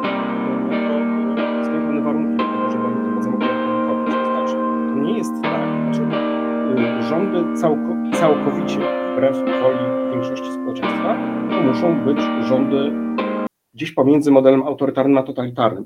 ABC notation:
X:1
M:4/4
L:1/8
Q:"Swing 16ths" 1/4=89
K:Cm
V:1 name="Clean electric guitar"
[C,G,B,EGd]2 [B,EGd]2 [B,EGd]3 [A,B,EGc]- | [A,B,EGc]2 [B,EGc]2 [B,EGc]4 | [E,G,B,EGd]2 [B,EGd]2 [B,EGd]4 | [D,A,CFcd]2 [CFcd]2 [CFcd]4 |
[C,G,B,EGd]2 [B,EGd]2 [B,EGd]3 [A,B,EGc] |]